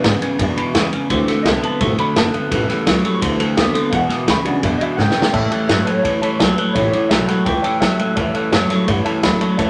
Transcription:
Already playing: D4 B4
0.04 E2 G#2 C#3 E3 G#3 D4 E4 B4, kick, snare, ride
0.21 E2 C#3 D4 E4 B4, muted upright bass stroke, ride
0.38 E2 F#2 B2 F#3 G#3 D4 E4 B4, kick, ride
0.56 E2 B2 D4 E4 B4, muted upright bass stroke, ride
0.74 E2 C#3 E3 G#3 D4 E4 B4, snare, ride
0.92 E2 C#3 D4 E4 B4, muted upright bass stroke, ride
1.10 D2 D3 E3 F#3 A3 C4 F#4 A4, kick, ride
1.27 D3 A3 C4 F#4 A4, muted upright bass stroke, snare, ride
1.43 C2 D3 A3 B3 C4 D#5, kick, snare, ride
1.47 F#4 A4 E5
1.62 D3 B3 C4 F#4 A4 A5, muted upright bass stroke, ride
1.80 A1 D3 E3 F#3 A3 C4 F#4 A4, kick, ride
1.98 D3 A3 C4 F#4 A4 B5, muted upright bass stroke, ride
2.16 F#1 D3 A3 B3 C4 F#4 A4 E5 A5, snare, ride
2.33 D3 B3 C4 F#4 A4, muted upright bass stroke, ride
2.50 A1 A2 C#3 E3 G3 B3 C#4 G4 A4, kick, ride
2.69 A2 E3 G3 C#4 G4 A4, muted upright bass stroke, snare, ride
2.86 C#2 A2 E3 F#3 G3 C#4 G4 A4, kick, snare, ride
3.04 A2 F#3 G3 C#4 G4 A4, muted upright bass stroke, ride
3.21 D2 D3 E3 F#3 A3 C4 F#4 A4, kick, ride
3.40 D3 A3 C4 F#4 A4, muted upright bass stroke, ride
3.57 D#2 D3 A3 B3 C4 F#4 A4, snare, ride
3.74 D3 B3 C4 A4, muted upright bass stroke, ride
3.90 E2 B2 E3 G#3 D4 F5, kick, ride
3.94 E4 B4 F#5
4.09 E2 B2 D4 E4 B4, muted upright bass stroke, snare, ride
4.27 D2 E2 C#3 E3 G#3 D4 E4 B4 B5, kick, snare, ride
4.44 E2 C#3 F#3 G#3 D4 E4 B4 F#5, muted upright bass stroke, ride
4.62 E2 F#2 B2 G#3 B4 E5, kick, ride
4.78 E2 B2 E4 B4 D#5, muted upright bass stroke, ride
4.82 D4 E5
4.97 E2 G#2 C#3 E3 G#3 D4 E4 B4 G5, snare
5.10 snare
5.16 E2 C#3 D4 E4 B4, muted upright bass stroke
5.22 snare
5.33 A2 E3 G3 C#4 E4 A4 C#5 E5 A5, kick, crash
5.50 A2 E3 G3 C#4 E4 A4 C#5 E5 A5, ride
5.68 G2 A2 E3 F#3 G3 C#4 E4 A4 C#5 E5 A5, snare, ride
5.85 A2 F#3 C#4 E4 A4 C#5 E5 A5, muted upright bass stroke, ride
5.90 G3
6.02 E2 A2 E3 G3 C#4 E4 C#5 E5 A5, kick, ride
6.07 A4
6.21 A2 E3 G3 C#4 E4 A4 C#5 E5 A5, muted upright bass stroke, ride
6.39 C#2 A2 E3 F#3 G3 C#4 E4 A4 C#5 E5 A5, kick, snare, ride
6.55 A2 F#3 E4 A4 B4 C#5 E5 A5, muted upright bass stroke, ride
6.60 G3 C#4
6.73 A1 A2 E3 G3 C#4 E4 C#5 E5 G5, kick, ride
6.78 A4
6.91 A2 E3 C#4 E4 A4 C#5 E5 F#5, muted upright bass stroke, ride
6.96 G3
7.09 B1 A2 F#3 G3 C#4 E4 C#5 E5 A5, snare, ride
7.13 A4
7.27 A2 F#3 C#4 E4 A4 C#5 E5 F#5 A5, muted upright bass stroke, snare, ride
7.31 G3
7.45 C#2 A2 E3 C#4 E4 C#5 E5 G5 A5, kick, ride
7.50 A4
7.62 A2 E3 C#4 E4 A4 C#5 E5 A5, muted upright bass stroke, ride
7.67 G3
7.80 D2 A2 E3 F#3 G3 C#4 E4 A4 C#5 E5 A5, kick, snare, ride
7.98 A2 F#3 C#4 E4 A4 C#5 E5 A5, muted upright bass stroke, ride
8.02 G3
8.16 E2 A2 E3 G3 C#4 E4 A4 C#5 E5 A5, kick, ride
8.34 A2 E3 G3 C#4 E4 A4 C#5 E5 A5, ride
8.52 F#2 A2 E3 F#3 G3 C#4 E4 A4 C#5 E5 A5, snare, ride
8.70 A2 F#3 G3 C#4 E4 A4 C#5 E5 A5, muted upright bass stroke, snare, ride
8.88 G2 A2 E3 G3 C#4 E4 A4 C#5 E5 F#5, kick, ride
9.05 A2 E3 C#4 E4 A4 C#5 E5 A5, muted upright bass stroke, ride
9.09 G3
9.23 D2 A2 E3 F#3 G3 C#4 E4 A4 C#5 E5 B5, kick, snare, ride
9.41 A2 F#3 G3 C#4 E4 A4 C#5 E5 A5, muted upright bass stroke, ride
9.57 E2 A2 E3 G3 C#4 E4 C#5 E5 A5, kick, ride
9.62 A4

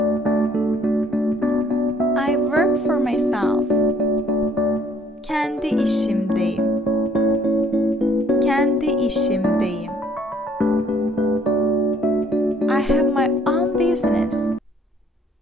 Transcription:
Already playing: A3 D4 F#4 D5
0.25 A3 D4 F#4 D5
0.54 A3 D4 F#4 A4
0.83 A3 D4 F#4 D5
1.13 A3 D4 F#4 D5
1.42 B3 D4 F#4 D5
1.70 B3 D4 F#4 D5
2.00 B3 D4 F#4 E5
2.27 B3 D4 F#4 D5
2.56 B3 D4 F#4 D5
2.85 B3 D4 F#4 D5
3.13 B3 D4 F#4 D5
3.42 B3 D4 F#4 D5
3.70 A3 D4 F#4 D5
3.99 A3 D4 F#4 D5
4.28 A3 D4 F#4 D5
4.57 A3 D4 F#4 D5
5.29 C#5 A5
5.43 A4 F#5
5.58 F#4 D5
5.71 A3 C#4 E4 B4
5.78 C#5
6.29 A3 C#4 E4 C#5
6.58 A3 C#4 E4 C#5
6.86 A3 C#4 E4 C#5
7.15 A3 C#4 E4 C#5
7.44 A3 C#4 E4 C#5
7.72 A3 C#4 E4 C#5
8.01 A3 C#4 E4 B4
8.29 B3 D4 F#4 C#5
8.58 B3 D4 F#4 C#5
8.87 B3 D4 F#4 C#5
9.16 B3 D4 F#4 C#5
9.44 A3 D4 E4 D5
9.88 C#5 A5
10.02 D5 B5
10.17 E5 C#6
10.32 D5 B5
10.47 C#5 A5
10.61 A3 D4 G4 B4
10.88 A3 D4 G4 B4
11.17 A3 D4 G4 B4
11.46 A3 D4 F#4 D5
12.03 A3 D4 F#4 E5
12.32 A3 D4 F#4 D5
12.61 A3 D4 F#4 D5
12.89 B3 D4 F#4 C#5
13.17 B3 D4 F#4 C#5
13.46 B3 D4 F#4 C#5
13.74 B3 D4 F#4 B4
14.03 A3 D4 E4 D5
14.32 A3 D4 E4 D5

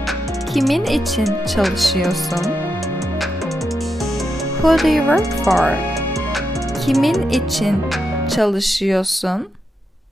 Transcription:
Already playing: A#1 G#3 A#3 C#4
0.08 C#4 C#5, clap, closed hi-hat
0.28 A#1 F4 F5, closed hi-hat
0.34 closed hi-hat
0.41 closed hi-hat
0.47 A#2, closed hi-hat
0.54 closed hi-hat
0.60 closed hi-hat
0.67 closed hi-hat
0.87 D#2 F#3 A#3 D#4 F4 A#4, closed hi-hat
1.06 C#4 C#5, closed hi-hat
1.26 D#4 D#5, closed hi-hat
1.46 D#2
1.55 C4 C5
1.65 A#3 A#4, clap, closed hi-hat
1.85 C#4 C#5
2.04 D#3, closed hi-hat
2.11 closed hi-hat
2.17 closed hi-hat
2.24 closed hi-hat
2.30 closed hi-hat
2.37 closed hi-hat
2.43 D#4 D#5, closed hi-hat
2.63 F4 F5
2.73 F2
2.83 C#4 C#5, closed hi-hat
2.88 D#3
3.02 D#2, closed hi-hat
3.12 D#4 D#5
3.22 C#4 C#5, clap, closed hi-hat
3.32 F2
3.41 D#3 C4 C5, closed hi-hat
3.51 closed hi-hat
3.61 D#2 A#3 A#4, closed hi-hat
3.71 closed hi-hat
3.81 open hi-hat
4.00 A#1 C#3 G#3 A#3 G#4 C#5, closed hi-hat, crash
4.20 F3 C4 C5, closed hi-hat
4.40 C#3 C#4 C#5, closed hi-hat
4.59 A#1 G#3
4.69 C4 C5
4.79 C#3 A#3 A#4 G#5, clap, closed hi-hat
4.89 C#2
4.98 A#3 C#4 C#5
5.18 A#1 C#3 F5, closed hi-hat
5.25 closed hi-hat
5.31 closed hi-hat
5.37 C#4 A#5, closed hi-hat
5.44 closed hi-hat
5.51 closed hi-hat
5.57 C#3 D#4 D#5 G#5, closed hi-hat
5.77 F3 F4 F5
5.96 C#3 C#4 C#5, closed hi-hat
6.16 A#1 G#3 C6, closed hi-hat
6.26 D#4 D#5
6.36 C#3 C#4 C#5, clap, closed hi-hat
6.55 A#1 A#3 F4 F5, closed hi-hat
6.62 closed hi-hat
6.69 closed hi-hat
6.75 A#2 C#3, closed hi-hat
6.82 closed hi-hat
6.88 closed hi-hat
6.94 C#4 A#5, closed hi-hat
7.14 D#2 D#3 A#3 D#4 A#4, closed hi-hat
7.34 F3 C#4 C#5, closed hi-hat
7.53 D#3 D#4 D#5, closed hi-hat
7.73 D#2 F#3
7.83 C4 C5
7.92 D#3 A#3 A#4 F#5, clap, closed hi-hat
8.12 A#3 C#4 C#5
8.32 D#3 D#5, closed hi-hat

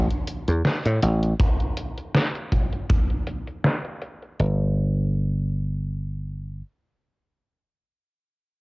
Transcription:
0.10 closed hi-hat
0.27 closed hi-hat
0.48 E2, closed hi-hat
0.65 snare, closed hi-hat
0.85 A2, closed hi-hat
1.02 A1, closed hi-hat
1.23 closed hi-hat
1.40 kick, closed hi-hat
1.60 closed hi-hat
1.77 closed hi-hat
1.98 closed hi-hat
2.15 snare, closed hi-hat
2.35 closed hi-hat
2.52 kick, closed hi-hat
2.73 closed hi-hat
2.90 kick, closed hi-hat
3.10 closed hi-hat
3.27 closed hi-hat
3.48 closed hi-hat
3.65 snare, closed hi-hat
3.85 closed hi-hat
4.02 closed hi-hat
4.23 closed hi-hat
4.40 G1

